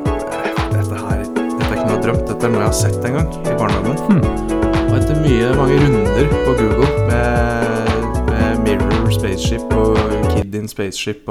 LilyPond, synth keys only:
\new Staff \with { instrumentName = "Synth keys" } { \time 4/4 \key a \major \tempo 4 = 115 << { r1 | r1 | r1 | r2. <a'' cis'''>16 <gis'' b''>16 <e'' gis''>16 <d'' fis''>16~ |
<d'' fis''>16 r2. r8. | } \\ { <b e' gis' a' cis''>8 <b e' gis' a' e''>16 <b e' gis' a' e''>4. r16 <b e' gis' a' cis''>8 r16 <b e' gis' a' e''>16 <e b d' fis' a' cis''>8~ | <e b d' fis' a' cis''>16 r16 <e b d' fis' a' b'>16 <e b d' fis' a' e''>4. r16 <e b d' fis' a' d''>8 r16 <e b d' fis' a' cis''>8 r16 | <a e' fis' gis' cis''>8 <a e' fis' gis' b'>16 <a e' fis' gis' cis''>4. r16 <a e' fis' gis' b'>8 r16 <a e' fis' gis' cis''>8 r16 | <b d' fis' a' cis''>8 <b d' fis' a' d''>16 <b d' fis' a' cis''>4. r16 <b d' fis' a' d''>8 r4 |
<b e' gis' a' cis''>8 <b e' gis' a' cis''>16 <b e' gis' a' b'>4. r16 <b e' gis' a' cis''>8 r16 <b e' gis' a' b'>16 <b d' fis' a' cis''>8 | } >> }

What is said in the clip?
eh, Dette her Dette er ikke noe jeg har drømt, dette er noe jeg har sett en gang i barndommen. Hmm. Og etter mye, mange runder på Google med, med Mirror Spaceship og Kid in Spaceship